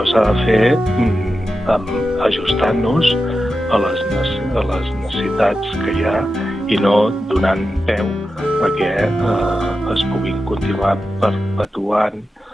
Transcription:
Already playing: E2 E3 C4 G4 B4
0.06 F4
0.24 B1 B2 F#3 A3 D#4 F#4
0.86 F#2 F#3 A3 D#4
1.06 F#2
1.27 F#2
1.47 F#3 A3 D#4
1.87 E2 E3 B3 D4 G4
1.92 B4
2.31 A4
2.48 B1 B3 D4 G4
2.68 B1 B2 G4
2.88 B1
2.93 B4
3.09 B3 D4 G4
3.31 B4
3.49 E2 E3 C4 D4 G#4 C5
4.10 C2 C4 D4 G#4
4.30 C2 E3
4.51 C2
4.72 C4 D4 G#4
5.12 A1 A2 G3 C4 E4 A4
5.55 G4
5.73 E2 G3 C4 E4
5.93 E2 E3
6.14 E2
6.34 G3 C4 E4
6.57 C#4
6.75 A1 A2 G3 C#4 F4
7.35 E2 G3 C#4
7.56 E2 E3
7.76 E2
7.97 G3 C#4 F4
8.37 D2 D3 F3 C4 E4 A4
8.81 G4
8.98 A1 F3 C4 F4
9.19 A1 A2
9.39 A1
9.60 F3 C4 E4
9.82 E4
10.00 C2 C3 G3 A#3 E4
10.61 G2 G3 A#3 E4
10.82 G2
11.02 G2
11.22 G3 A#3 E4

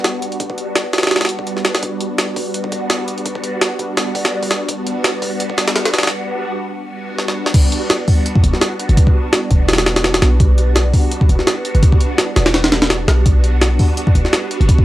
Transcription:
Already playing: G3 B3 D4 F#4
0.04 snare, closed hi-hat
0.22 closed hi-hat
0.32 closed hi-hat
0.40 G3 B3 D4 F#4, kick, closed hi-hat
0.50 kick
0.58 closed hi-hat
0.75 snare, closed hi-hat
0.93 G3 B3 D4 F#4, snare, closed hi-hat
0.98 snare, closed hi-hat
1.03 snare, closed hi-hat
1.07 snare, closed hi-hat
1.11 snare, closed hi-hat
1.16 snare, closed hi-hat
1.21 snare, closed hi-hat
1.25 snare, closed hi-hat
1.29 G3 B3 D4 F#4, closed hi-hat
1.39 kick
1.47 closed hi-hat
1.57 snare
1.65 G3 B3 D4 F#4, snare, closed hi-hat
1.75 snare, closed hi-hat
1.83 G3 B3 D4 F#4, kick, closed hi-hat
2.01 closed hi-hat
2.18 snare, closed hi-hat
2.36 G3 B3 D4 F#4, kick, open hi-hat
2.54 closed hi-hat
2.64 kick
2.72 kick, closed hi-hat
2.90 snare, closed hi-hat
3.08 closed hi-hat
3.18 closed hi-hat
3.25 G3 B3 D4 F#4, kick, closed hi-hat
3.35 kick
3.44 closed hi-hat
3.61 snare, closed hi-hat
3.79 G3 B3 D4 F#4, kick, closed hi-hat
3.97 snare, closed hi-hat
4.15 kick, open hi-hat
4.25 snare, closed hi-hat
4.43 kick, open hi-hat
4.51 snare, closed hi-hat
4.68 G3 B3 D4 F#4, kick, closed hi-hat
4.87 closed hi-hat
5.04 snare, closed hi-hat
5.22 G3 B3 D4 F#4, kick, open hi-hat
5.40 closed hi-hat
5.50 kick
5.58 snare, closed hi-hat
5.68 snare, closed hi-hat
5.76 snare, closed hi-hat
5.85 snare, closed hi-hat
5.94 snare, closed hi-hat
5.98 snare, closed hi-hat
6.03 snare, closed hi-hat
6.07 snare, closed hi-hat
6.11 G3 B3 D4 F#4
6.65 G3 B3 D4 F#4
7.18 snare
7.28 snare
7.46 snare
7.54 G3 B3 D4 F#4, kick, closed hi-hat, crash
7.72 closed hi-hat
7.90 snare, closed hi-hat
8.08 G3 B3 D4 F#4, kick, open hi-hat
8.26 closed hi-hat
8.35 kick
8.44 E1 G3 B3 D4 F#4, closed hi-hat
8.53 snare
8.61 snare, closed hi-hat
8.79 G3 B3 D4 F#4, closed hi-hat
8.89 G1, closed hi-hat
8.97 G3 B3 D4 F#4, kick, closed hi-hat
9.07 kick
9.33 snare, closed hi-hat
9.51 E1 G3 B3 D4 F#4, kick, closed hi-hat
9.69 snare, closed hi-hat
9.73 snare, closed hi-hat
9.78 snare, closed hi-hat
9.86 G3 B3 D4 F#4, snare, closed hi-hat
9.96 snare, closed hi-hat
10.04 snare, closed hi-hat
10.14 snare, closed hi-hat
10.22 B1 G3 B3 D4 F#4, snare, closed hi-hat
10.40 G3 B3 D4 F#4, kick, closed hi-hat
10.58 closed hi-hat
10.76 snare, closed hi-hat
10.93 G3 B3 D4 F#4, kick, open hi-hat
11.11 closed hi-hat
11.21 kick
11.29 E1 G3 B3 D4 F#4, closed hi-hat
11.39 snare
11.47 snare, closed hi-hat
11.65 G3 B3 D4 F#4, closed hi-hat
11.75 G1, closed hi-hat
11.83 G3 B3 D4 F#4, kick, closed hi-hat
11.92 kick
12.01 closed hi-hat
12.18 snare, closed hi-hat
12.36 E1 G3 B3 D4 F#4, snare, closed hi-hat
12.46 snare, closed hi-hat
12.54 snare, closed hi-hat
12.64 snare, closed hi-hat
12.72 G3 B3 D4 F#4, snare, closed hi-hat
12.82 snare, closed hi-hat
12.90 snare, closed hi-hat
13.08 B1 G3 B3 D4 F#4, snare, closed hi-hat
13.25 G3 B3 D4 F#4, kick, closed hi-hat
13.44 closed hi-hat
13.61 snare, closed hi-hat
13.79 G3 B3 D4 F#4, kick, open hi-hat
13.97 closed hi-hat
14.07 kick
14.15 E1 G3 B3 D4 F#4, closed hi-hat
14.25 snare
14.33 snare, closed hi-hat
14.50 G3 B3 D4 F#4, closed hi-hat
14.61 G1, closed hi-hat
14.69 G3 B3 D4 F#4, kick, closed hi-hat
14.78 kick

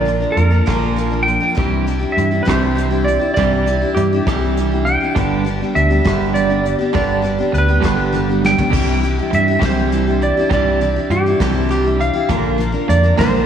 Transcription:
Already playing: A#1 D5
0.05 A#2 F3 A#3 D4 A#4, closed hi-hat
0.20 F3 A#3 D4 A#4
0.32 A#4
0.36 F2 A#2 F3, closed hi-hat
0.50 F3 A#3 D4 A#4
0.66 A#1 A#2 D3 F3 A#3 D4 A#4, kick, cross-stick, closed hi-hat
0.96 F3 A#3 D4 A#4, closed hi-hat
1.11 F3 A#3 D4 A#4
1.23 G5
1.28 A#2 F3, closed hi-hat
1.40 F3 A#3 D4 A#4
1.55 C2 C3 E3 G3 D4 E4 G4, kick, closed hi-hat
1.59 G3
1.87 C3 E3 G3 D4 E4 G4, closed hi-hat
1.99 D4 E4 G4
2.12 E5
2.17 G2 C3 E3, closed hi-hat
2.31 D4 E4 G4
2.43 C3 G3 D4 C5
2.47 C2 C3 E3 G3 E4 G4, kick, cross-stick, closed hi-hat
2.75 G3 D4 E4 G4, closed hi-hat
2.91 D4 E4 G4
3.04 C3 E3 D5, closed hi-hat
3.19 D4 E4 G4
3.34 C2 C3 G3 D4 E4 G4 D5, kick, closed hi-hat
3.38 C3 E3 G3
3.66 C3 E3 G3 D4 E4 G4, closed hi-hat
3.82 D4 E4 G4
3.95 G2 C3 E3 G4, closed hi-hat
4.13 D4 E4 G4
4.26 C2 C3 E3 G3 D4 E4 G4, kick, cross-stick, closed hi-hat
4.57 G3 D4 E4 G4, closed hi-hat
4.71 D4 E4 G4
4.85 C3 E3 G5, closed hi-hat
5.01 D4 E4 G4
5.15 G1 G2 D3 G3 B3 D4 G4, kick, closed hi-hat
5.45 D3 G3 B3 D4 G4, closed hi-hat
5.61 G3 B3 D4 G4
5.75 D2 G2 D3 E5, closed hi-hat
5.90 G3 B3 D4 G4
6.04 G1 G2 D3 G3 B3 D4 G4, kick, cross-stick, closed hi-hat
6.34 G3 B3 D4 G4 D5, closed hi-hat
6.49 G3 B3 D4 G4
6.64 G2 D3, closed hi-hat
6.79 B3 D4 G4
6.83 G3
6.93 G1 G2 D3 G3 B3 D4 G4 D5, kick, closed hi-hat
7.22 G2 D3 G3 B3 D4 G4, closed hi-hat
7.38 G3 B3 D4 G4
7.52 D2 G2 D3 B4, closed hi-hat
7.58 B4
7.68 G3 B3 D4 G4
7.80 G1 G2 D3 G3 B3 D4, kick, closed hi-hat
7.85 G4 B4, cross-stick
8.13 G3 B3 D4 G4, closed hi-hat
8.29 G3 B3 D4 G4
8.42 G2 D3, snare
8.46 G5
8.58 B3 D4 G4, floor tom
8.63 G3
8.70 C2 C3 E3 G3, kick, crash
8.75 C3 G3 D4 E4 G4
9.00 C3 E3 G3, closed hi-hat
9.05 D4 E4 G4
9.19 D4 E4 G4
9.30 G2 C3 E3, closed hi-hat
9.35 E5
9.48 D4 E4 G4
9.59 C2 C3 E3 G3, kick, snare, closed hi-hat
9.64 D4 E4 G4 C5
9.92 G3 D4 E4 G4, closed hi-hat
10.07 D4 E4 G4
10.22 C3 E3 D5, closed hi-hat
10.37 D4 E4 G4
10.50 C2 C3 E3 G3 D4 D5, kick, closed hi-hat
10.54 E4 G4
10.81 C3 E3 G3 D4 E4 G4, closed hi-hat
10.96 D4 E4 G4
11.10 G2 C3 E3 G4, closed hi-hat
11.26 D4 E4 G4
11.40 C2 C3 E3 G3 D4 E4 G4, kick, snare, closed hi-hat
11.69 G3 D4 E4 G4, closed hi-hat
11.84 D4 E4 G4
11.99 C3 E3 F5, closed hi-hat
12.14 D4 E4 G4
12.29 A#1 A#2 D3 F3 A#3 D4 A#4, kick, closed hi-hat
12.58 A#2 D3 F3 A#3 D4 A#4, closed hi-hat
12.72 F3 A#3 D4 A#4
12.88 F2 A#2 D3 D5, closed hi-hat
13.03 F3 A#3 D4 A#4
13.18 A#1 A#2 D3 F3 A#3 D4 A#4 C5, kick, snare, closed hi-hat

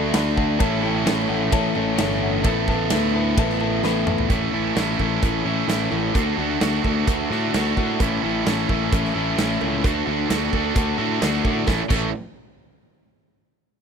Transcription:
Already playing: D2 D3 A3 D4 F#4 A4
0.13 D2 A3 D4 F#4 A4 D5 F#5 B5, snare, ride bell, cowbell
0.36 A4 D5 F#5 A5, kick
0.58 A1 A2 E3 A3 C#4 E4 A4 C#5 E5 A5, kick, ride bell, cowbell
0.82 A3 C#4 E4 A4 C#5 E5 G5
1.05 A1 A3 C#4 E4 A4 C#5 E5 A5, snare, ride bell, cowbell
1.28 A1 A3 C#4 E4 A4 C#5 E5 F#5
1.51 A1 A2 E3 A3 C#4 E4 A4 C#5 E5 A5, kick, ride bell, cowbell
1.75 A1 A3 C#4 E4 A4 C#5 E5 A5, cowbell
1.97 G1 A3 C#4 E4 A4 C#5 E5 A5, snare, ride bell, cowbell
2.22 A4 C#5 E5 F#5
2.44 A1 A3 B3 E4 A4 B4 E5 A5, kick, ride bell, cowbell
2.67 B3 E4 A4 B4 E5 A5, kick, cowbell
2.90 D2 A3 B3 E4 A4 B4 E5 A5, snare, ride bell, cowbell
3.15 B3 E4 A4 B4 E5 A5
3.37 A1 A3 B3 E4 A4 B4 E5 A5, kick, ride bell, cowbell
3.49 snare
3.60 B3 E4 A4 B4 E5 A5, cowbell
3.83 A1 A3 B3 E4 A4 B4 E5 B5, snare, cowbell
4.07 A4 B4 E5 A5, mid tom
4.18 floor tom
4.30 A1 A2 E3 A3 C#4 E4 A4, kick, closed hi-hat, cowbell
4.52 A1 A3 C#4 E4 A4
4.75 A1 A2 E3 A3 C#4 E4, snare, closed hi-hat, cowbell
4.80 A4
4.99 A1 A3 C#4 E4 A4, kick, cowbell
5.22 A1 E3 A3 C#4 E4, kick, closed hi-hat, cowbell
5.45 A1 A2 E3 A3 C#4 E4 A4
5.67 A1 A2 E3 A3 C#4 E4 A4, snare, closed hi-hat, cowbell
5.91 A1 A3 C#4 E4, cowbell
6.14 D2 D3 A3 D4 F#4, kick, closed hi-hat, cowbell
6.18 A4
6.37 D2 A3 D4 F#4 A4
6.61 D2 D3 A3 D4 F#4 A4, snare, closed hi-hat, cowbell
6.83 D2 A3 D4 F#4 A4, kick, cowbell
7.07 D2 D3 A3 D4 F#4, kick, closed hi-hat, cowbell
7.30 A2 D3 A3 D4 F#4 A4, snare
7.54 D2 D3 A3 D4 F#4 A4, snare, closed hi-hat, cowbell
7.77 A2 A3 D4 F#4, kick, cowbell
8.00 A1 A2 E3 A3 C#4 E4 A4, kick, closed hi-hat, cowbell
8.22 A1 A3 C#4 E4 A4
8.46 A1 A2 E3 A3 C#4 E4 A4, snare, closed hi-hat, cowbell
8.69 A1 A3 C#4 E4 A4, kick, cowbell
8.92 A1 E3 A3 C#4 E4, kick, closed hi-hat, cowbell
9.05 snare
9.15 A1 A2 E3 A3 C#4 E4 A4
9.38 A1 A2 E3 A3 C#4 E4 A4, snare, closed hi-hat, cowbell
9.61 C#2 A3 C#4 E4, cowbell
9.84 D2 D3 A3 D4 F#4 A4, kick, closed hi-hat, cowbell
10.06 D2 A3 D4 F#4 A4
10.29 D2 D3 A3 D4 F#4 A4, snare, closed hi-hat, cowbell
10.52 D2 A3 D4 F#4 A4, kick, cowbell
10.75 D2 D3 A3 D4 F#4, kick, closed hi-hat, cowbell
10.98 A2 D3 A3 D4 F#4 A4
11.22 D2 D3 A3 D4 F#4 A4, snare, closed hi-hat, cowbell
11.44 A2 A3 D4 F#4, kick, cowbell
11.67 A1 A2 E3 A3 C#4 E4 A4, kick, snare, cowbell
11.89 A1 A2 E3 A3 C#4 E4 A4, kick, crash, cowbell

